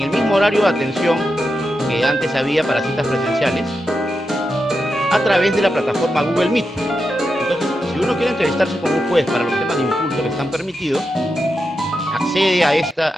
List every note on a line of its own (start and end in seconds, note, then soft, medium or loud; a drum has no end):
0.00 0.51 D#4 medium
0.12 1.11 G#1 loud
0.12 0.42 C#4 loud
0.12 0.42 D#4 medium
0.12 0.42 E4 medium
0.12 0.42 G4 loud
0.12 cowbell medium
0.12 high conga medium
0.12 short guiro medium
0.12 claves medium
0.12 maracas medium
0.33 cowbell medium
0.33 high conga medium
0.33 short guiro medium
0.33 maracas soft
0.54 0.84 A#3 loud
0.54 0.84 C4 medium
0.54 0.84 D#4 medium
0.54 0.84 G4 loud
0.54 cowbell loud
0.54 high conga soft
0.54 long guiro medium
0.54 maracas medium
0.75 high conga soft
0.75 claves medium
0.75 maracas soft
0.95 1.25 A#3 medium
0.95 1.25 C4 medium
0.95 1.25 D#4 medium
0.95 1.25 G4 loud
0.95 cowbell medium
0.95 high conga loud
0.95 short guiro medium
0.95 maracas medium
1.16 1.75 D#2 loud
1.16 1.42 G#4 medium
1.16 short guiro medium
1.16 maracas soft
1.37 1.67 A#3 medium
1.37 1.67 C4 medium
1.37 1.67 D#4 medium
1.37 1.60 G4 medium
1.37 1.67 A#4 medium
1.37 cowbell loud
1.37 high conga soft
1.37 low conga medium
1.37 long guiro medium
1.37 claves medium
1.37 maracas medium
1.59 1.84 G#4 medium
1.59 high conga soft
1.59 low conga medium
1.59 maracas soft
1.79 2.77 C2 loud
1.79 2.08 A#3 medium
1.79 2.09 C4 medium
1.79 2.09 D#4 medium
1.79 2.09 G4 medium
1.79 2.02 A#4 medium
1.79 cowbell medium
1.79 high conga medium
1.79 short guiro medium
1.79 maracas medium
2.00 2.25 C5 loud
2.00 cowbell medium
2.00 high conga medium
2.00 short guiro medium
2.00 maracas soft
2.20 2.50 A#3 medium
2.20 2.50 C4 medium
2.20 2.50 E4 medium
2.20 2.50 G4 medium
2.20 2.38 A#4 medium
2.20 cowbell loud
2.20 high conga soft
2.20 long guiro medium
2.20 claves medium
2.20 maracas medium
2.36 2.53 G#4 medium
2.42 high conga soft
2.42 maracas soft
2.51 2.66 A#4 medium
2.62 2.92 A#3 medium
2.62 2.92 C4 medium
2.62 2.92 E4 medium
2.62 2.92 G4 medium
2.62 2.84 C5 loud
2.62 cowbell medium
2.62 high conga loud
2.62 short guiro medium
2.62 maracas medium
2.83 3.42 C2 medium
2.83 3.07 G#4 medium
2.83 high conga soft
2.83 short guiro medium
2.83 claves medium
2.83 maracas soft
3.04 3.33 A#3 medium
3.04 3.33 C4 medium
3.04 3.34 E4 medium
3.04 3.34 G4 medium
3.04 3.26 G4 medium
3.04 cowbell loud
3.04 high conga soft
3.04 long guiro medium
3.04 maracas medium
3.25 3.38 E4 medium
3.25 high conga soft
3.25 maracas soft
3.45 4.44 F2 medium
3.45 3.75 A#3 medium
3.45 3.75 C4 medium
3.45 3.75 E4 medium
3.45 3.75 G4 medium
3.45 cowbell medium
3.45 high conga medium
3.45 short guiro medium
3.45 claves medium
3.45 maracas medium
3.66 cowbell medium
3.66 short guiro medium
3.66 maracas soft
3.87 4.16 G#3 medium
3.87 4.17 C4 medium
3.87 4.17 D#4 medium
3.87 4.17 G4 loud
3.87 cowbell loud
3.87 high conga soft
3.87 long guiro medium
3.87 maracas medium
4.08 high conga soft
4.08 claves medium
4.08 maracas soft
4.28 4.58 G#3 medium
4.28 4.58 C4 medium
4.28 4.58 D#4 medium
4.28 4.58 G#4 medium
4.28 4.51 F5 medium
4.28 cowbell medium
4.28 high conga loud
4.28 short guiro medium
4.28 maracas medium
4.49 5.08 C2 loud
4.49 4.74 D5 medium
4.49 high conga soft
4.49 short guiro medium
4.49 maracas soft
4.70 5.00 G#3 medium
4.70 5.00 C4 medium
4.70 5.00 D#4 medium
4.70 5.00 G4 medium
4.70 4.94 D#5 loud
4.70 cowbell loud
4.70 high conga soft
4.70 low conga medium
4.70 long guiro medium
4.70 claves medium
4.70 maracas medium
4.91 5.16 C#5 loud
4.91 high conga soft
4.91 low conga medium
4.91 maracas soft
5.11 6.10 C2 medium
5.11 5.42 G#3 medium
5.11 5.42 C4 medium
5.11 5.42 D#4 medium
5.11 5.42 G4 medium
5.11 5.32 C5 medium
5.11 cowbell medium
5.11 high conga medium
5.11 short guiro medium
5.11 maracas medium
5.32 5.56 B4 medium
5.32 cowbell medium
5.32 short guiro medium
5.32 maracas soft
5.52 5.82 A#3 medium
5.52 5.82 C4 medium
5.52 5.83 D#4 medium
5.52 5.83 F#4 medium
5.52 5.77 A#4 medium
5.52 cowbell loud
5.52 high conga soft
5.52 long guiro medium
5.52 claves medium
5.52 maracas medium
5.74 5.97 G#4 medium
5.74 high conga soft
5.74 maracas soft
5.94 6.24 A#3 medium
5.94 6.24 C4 medium
5.94 6.24 D#4 medium
5.94 6.24 F#4 medium
5.94 6.17 F#4 medium
5.94 cowbell medium
5.94 high conga loud
5.94 short guiro medium
5.94 maracas medium
6.15 6.74 B1 loud
6.15 6.37 D4 medium
6.15 short guiro medium
6.15 claves medium
6.15 maracas soft
6.35 6.65 A3 medium
6.35 6.65 C#4 medium
6.35 6.65 D#4 medium
6.35 6.50 D#4 loud
6.35 6.66 G#4 medium
6.35 cowbell loud
6.35 high conga soft
6.35 long guiro medium
6.35 maracas medium
6.57 high conga soft
6.57 maracas soft
6.77 7.76 A#1 loud
6.77 7.07 A3 medium
6.77 7.07 C#4 medium
6.77 7.07 D#4 medium
6.77 7.07 G#4 medium
6.77 cowbell medium
6.77 high conga medium
6.77 short guiro medium
6.77 claves medium
6.77 maracas medium
6.90 7.01 F5 medium
6.98 7.11 D#5 loud
6.98 cowbell medium
6.98 short guiro medium
6.98 maracas soft
7.10 7.22 C5 medium
7.19 7.49 C4 medium
7.19 7.49 C#4 medium
7.19 7.49 F4 medium
7.19 7.49 G#4 medium
7.19 7.29 C#5 medium
7.19 cowbell loud
7.19 high conga soft
7.19 long guiro medium
7.19 maracas medium
7.27 7.37 D#5 loud
7.35 7.43 C#5 medium
7.40 7.54 C5 loud
7.40 high conga soft
7.40 claves medium
7.40 maracas soft
7.53 7.64 A#4 medium
7.61 7.90 C4 medium
7.61 7.91 C#4 medium
7.61 7.91 F4 medium
7.61 7.91 G#4 medium
7.61 7.70 G#4 medium
7.61 cowbell medium
7.61 high conga loud
7.61 short guiro medium
7.61 maracas medium
7.69 7.78 F4 medium
7.76 7.84 C#4 medium
7.81 8.40 F2 medium
7.81 7.95 A#3 medium
7.81 high conga soft
7.81 short guiro medium
7.81 maracas soft
7.94 8.06 C4 medium
8.02 8.32 C4 medium
8.02 8.32 C#4 medium
8.02 8.87 C#4 medium
8.02 8.32 F4 medium
8.02 8.32 G4 medium
8.02 cowbell loud
8.02 high conga soft
8.02 low conga medium
8.02 long guiro medium
8.02 claves medium
8.02 maracas medium
8.23 high conga soft
8.23 maracas soft
8.43 9.43 G2 loud
8.43 8.73 C4 medium
8.43 8.73 C#4 medium
8.43 8.73 F4 medium
8.43 8.74 A#4 medium
8.43 cowbell medium
8.43 high conga medium
8.43 short guiro medium
8.43 maracas medium
8.65 cowbell medium
8.65 short guiro medium
8.65 maracas soft
8.85 9.15 A#3 loud
8.85 9.15 C#4 medium
8.85 9.15 F4 medium
8.85 9.15 G4 loud
8.85 cowbell loud
8.85 high conga soft
8.85 long guiro medium
8.85 claves medium
8.85 maracas medium
9.07 high conga soft
9.07 maracas soft
9.27 9.57 A#3 medium
9.27 9.57 C#4 medium
9.27 9.57 F4 medium
9.27 9.48 F4 medium
9.27 9.57 G4 medium
9.27 cowbell medium
9.27 high conga loud
9.27 short guiro medium
9.27 maracas medium
9.48 10.07 G#2 loud
9.48 9.73 G4 medium
9.48 short guiro medium
9.48 claves medium
9.48 maracas soft
9.68 9.98 A3 medium
9.68 9.98 C4 medium
9.68 9.98 D#4 medium
9.68 9.98 F#4 medium
9.68 9.90 G#4 medium
9.68 cowbell loud
9.68 high conga soft
9.68 long guiro medium
9.68 maracas medium
9.90 10.03 A4 loud
9.90 high conga soft
9.90 maracas soft
10.10 11.09 C#2 medium
10.10 10.40 A3 medium
10.10 10.40 C4 medium
10.10 10.40 D#4 medium
10.10 10.40 F#4 loud
10.10 cowbell medium
10.10 high bongo medium
10.10 high conga loud
10.10 short guiro medium
10.10 claves medium
10.10 maracas medium
10.25 high bongo loud
10.31 cowbell medium
10.31 low conga medium
10.31 short guiro medium
10.31 maracas soft
10.39 low bongo medium
10.52 high conga soft
10.52 long guiro medium
10.52 maracas medium
10.74 high conga soft
10.74 claves medium
10.74 maracas soft
10.94 11.15 F#5 medium
10.94 high conga medium
10.94 short guiro medium
10.94 maracas medium
11.15 11.74 G#1 medium
11.15 11.74 E3 medium
11.15 11.74 F#3 medium
11.15 11.74 B3 medium
11.15 11.75 D#4 medium
11.15 11.35 D#5 medium
11.15 short guiro medium
11.15 maracas soft
11.36 11.57 E5 medium
11.36 high conga soft
11.36 low conga medium
11.36 long guiro medium
11.36 claves medium
11.36 maracas medium
11.57 11.77 G#5 medium
11.57 high conga soft
11.57 maracas soft
11.78 12.76 G#1 medium
11.78 11.92 B5 medium
11.78 high conga medium
11.78 short guiro medium
11.78 maracas medium
11.93 12.06 D#6 loud
11.99 high conga medium
11.99 short guiro medium
11.99 maracas soft
12.07 12.20 C#6 medium
12.19 12.91 F#3 medium
12.19 12.91 B3 medium
12.19 12.91 D4 medium
12.19 12.40 B5 medium
12.19 high conga soft
12.19 long guiro medium
12.19 claves medium
12.19 maracas medium
12.40 12.61 A#5 medium
12.40 high conga soft
12.40 maracas soft
12.61 12.82 G#5 medium
12.61 high conga loud
12.61 short guiro medium
12.61 maracas medium
12.80 12.91 G1 medium
12.80 12.91 F5 medium
12.80 high conga soft
12.80 short guiro medium
12.80 claves medium
12.80 maracas soft